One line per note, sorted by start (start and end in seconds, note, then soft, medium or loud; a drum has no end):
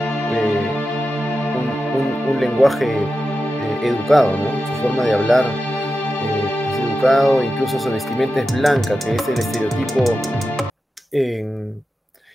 0.00 8.44 D3 medium
0.00 8.44 A3 medium
0.00 8.44 D4 medium
0.00 2.85 F4 medium
2.87 8.46 G4 medium
8.48 9.00 D1 loud
8.48 10.70 D3 medium
8.48 10.70 A3 medium
8.48 10.70 D4 medium
8.48 10.70 F4 medium
8.48 closed hi-hat medium
8.48 mid tom medium
8.66 closed hi-hat medium
8.76 mid tom medium
8.84 closed hi-hat medium
9.01 9.10 D1 medium
9.01 closed hi-hat medium
9.11 mid tom medium
9.19 snare loud
9.19 closed hi-hat medium
9.36 9.88 A1 medium
9.36 closed hi-hat medium
9.36 mid tom medium
9.41 closed hi-hat medium
9.54 closed hi-hat medium
9.71 closed hi-hat soft
9.71 mid tom medium
9.89 10.41 D1 loud
9.89 closed hi-hat medium
9.99 mid tom medium
10.06 closed hi-hat medium
10.24 closed hi-hat medium
10.34 mid tom medium
10.41 10.51 D1 medium
10.41 closed hi-hat medium
10.59 snare loud
10.59 closed hi-hat medium
10.59 mid tom medium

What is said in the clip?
eh, un, lenguaje eh, educado, ¿no? Su forma de hablar eh, es educado, incluso su vestimenta es blanca, que es el estereotipo en